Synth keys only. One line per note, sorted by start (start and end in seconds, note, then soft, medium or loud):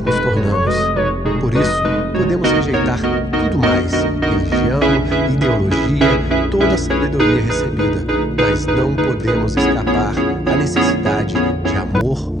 0.06 0.20 B2 medium
0.06 0.20 G#3 medium
0.06 0.21 D#4 medium
0.06 0.21 F#4 medium
0.06 0.21 B4 loud
0.36 0.50 B2 medium
0.36 0.50 G#3 medium
0.36 0.50 D#4 medium
0.36 0.50 F#4 medium
0.36 0.50 C#5 medium
0.66 0.80 B2 medium
0.66 0.80 G#3 medium
0.66 0.80 D#4 medium
0.66 0.80 F#4 medium
0.66 0.80 B4 medium
0.96 1.10 B2 medium
0.96 1.10 G#3 medium
0.96 1.10 D#4 medium
0.96 1.10 F#4 medium
0.96 1.10 B4 medium
1.25 1.39 B2 medium
1.25 1.39 G#3 medium
1.25 1.39 D#4 medium
1.25 1.39 F#4 medium
1.25 1.40 G#4 loud
1.55 1.69 B2 medium
1.55 1.69 G#3 medium
1.55 1.69 D#4 medium
1.55 1.69 F#4 medium
1.55 1.69 B4 loud
1.84 1.99 B2 medium
1.84 1.99 G#3 medium
1.84 1.99 D#4 medium
1.84 1.99 F#4 medium
1.84 1.99 B4 loud
2.14 2.28 B2 medium
2.14 2.28 G#3 medium
2.14 2.28 D#4 medium
2.14 2.28 F#4 medium
2.14 2.29 C#5 medium
2.44 2.58 B3 loud
2.44 2.58 D#4 loud
2.44 2.58 F#4 loud
2.44 2.58 A#4 loud
2.44 2.58 D#5 loud
2.73 2.88 B3 loud
2.73 2.88 D#4 medium
2.73 2.88 F#4 medium
2.73 2.88 A#4 medium
2.73 2.88 C#5 loud
3.03 3.17 B3 medium
3.03 3.18 D#4 medium
3.03 3.18 F#4 medium
3.03 3.18 A#4 medium
3.03 3.18 D#5 loud
3.33 3.47 B3 medium
3.33 3.47 D#4 medium
3.33 3.47 F#4 medium
3.33 3.47 A#4 medium
3.33 3.47 D#5 medium
3.63 3.77 B3 loud
3.63 3.77 D#4 loud
3.63 3.77 F#4 loud
3.63 3.77 A#4 loud
3.63 3.77 D#5 loud
3.92 4.07 B3 medium
3.92 4.07 D#4 medium
3.92 4.07 F#4 medium
3.92 4.07 A#4 medium
3.92 4.07 D#5 loud
4.22 4.36 B3 medium
4.22 4.36 D#4 medium
4.22 4.36 F#4 medium
4.22 4.36 A#4 medium
4.22 4.36 D#5 loud
4.52 4.66 B3 medium
4.52 4.66 D#4 medium
4.52 4.66 F#4 medium
4.52 4.66 A#4 medium
4.52 4.66 D#5 medium
4.81 4.96 C#4 loud
4.81 4.96 E4 loud
4.81 4.96 G#4 loud
4.81 4.96 B4 loud
4.81 4.96 E5 loud
5.11 5.25 C#4 medium
5.11 5.25 E4 medium
5.11 5.25 G#4 medium
5.11 5.26 B4 medium
5.11 5.26 E5 loud
5.41 5.55 C#4 medium
5.41 5.55 E4 medium
5.41 5.55 G#4 medium
5.41 5.55 B4 medium
5.41 5.55 E5 loud
5.71 5.85 C#4 medium
5.71 5.85 E4 medium
5.71 5.85 G#4 medium
5.71 5.85 B4 medium
5.71 5.85 E5 loud
6.01 6.15 C#4 loud
6.01 6.15 E4 loud
6.01 6.15 G#4 loud
6.01 6.15 B4 loud
6.01 6.15 E5 loud
6.30 6.44 C#4 medium
6.30 6.44 E4 medium
6.30 6.45 G#4 medium
6.30 6.45 B4 medium
6.30 6.45 E5 loud
6.60 6.74 C#4 medium
6.60 6.74 E4 medium
6.60 6.74 G#4 medium
6.60 6.74 B4 medium
6.60 6.74 E5 loud
6.90 7.04 C#4 medium
6.90 7.04 E4 medium
6.90 7.04 G#4 medium
6.90 7.04 B4 medium
6.90 7.04 C#5 loud
7.19 7.33 D#4 loud
7.19 7.34 G#4 loud
7.19 7.34 B4 loud
7.49 7.63 D#4 medium
7.49 7.63 G#4 medium
7.49 7.64 B4 loud
7.79 7.93 D#4 medium
7.79 7.93 G#4 medium
7.79 7.93 B4 loud
8.08 8.23 D#4 medium
8.08 8.23 G#4 medium
8.08 8.23 B4 loud
8.38 8.52 D#4 loud
8.38 8.52 G#4 loud
8.38 8.52 B4 loud
8.68 8.82 D#4 medium
8.68 8.82 G#4 medium
8.68 8.82 B4 loud
8.98 9.12 D#4 medium
8.98 9.12 G#4 medium
8.98 9.12 B4 loud
9.27 9.41 D#4 medium
9.27 9.41 G#4 medium
9.27 9.41 B4 loud
9.57 9.71 B3 loud
9.57 9.71 C#4 loud
9.57 9.71 E4 loud
9.57 9.71 G#4 loud
9.57 9.71 C#5 loud
9.87 10.01 B3 medium
9.87 10.01 C#4 medium
9.87 10.01 E4 medium
9.87 10.01 G#4 medium
9.87 10.01 C#5 loud
10.17 10.31 B3 medium
10.17 10.31 C#4 medium
10.17 10.31 E4 medium
10.17 10.31 G#4 medium
10.17 10.31 C#5 medium
10.46 10.60 B3 medium
10.46 10.60 C#4 medium
10.46 10.60 E4 medium
10.46 10.60 G#4 medium
10.46 10.60 C#5 loud
10.76 10.90 B3 loud
10.76 10.90 C#4 loud
10.76 10.90 E4 loud
10.76 10.90 G#4 loud
10.76 10.90 C#5 loud
11.05 11.19 B3 medium
11.05 11.20 C#4 medium
11.05 11.20 E4 medium
11.05 11.20 G#4 medium
11.05 11.20 C#5 loud
11.35 11.49 B3 medium
11.35 11.49 C#4 medium
11.35 11.49 E4 medium
11.35 11.49 G#4 medium
11.35 11.49 C#5 loud
11.65 11.79 B3 medium
11.65 11.79 C#4 medium
11.65 11.79 E4 medium
11.65 11.79 G#4 medium
11.65 11.79 C#5 loud
11.94 12.01 F#3 medium
11.94 12.01 B3 medium
11.94 12.01 D#4 medium
11.94 12.01 B4 loud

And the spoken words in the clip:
nos tornamos. Por isso, podemos rejeitar tudo mais: religião, ideologia, toda a sabedoria recebida, mas não podemos escapar à necessidade de amor